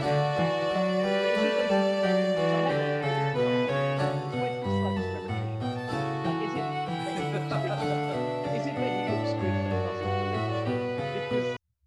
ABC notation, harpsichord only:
X:1
M:12/8
L:1/8
Q:3/8=63
K:D
V:1 name="Harpsichord"
[A,DF]12 | [A,DF]6 [A,EA]6 | [A,DA]12 |]
V:2 name="Harpsichord" clef=bass
D, E, F, G, A, G, F, E, D, C, B,, C, | D, B,, G,, F,, A,, B,, C, E, D, E, D, C, | D, B,, C, B,, A,, G,, F,, G,, A,, B,, C, B,, |]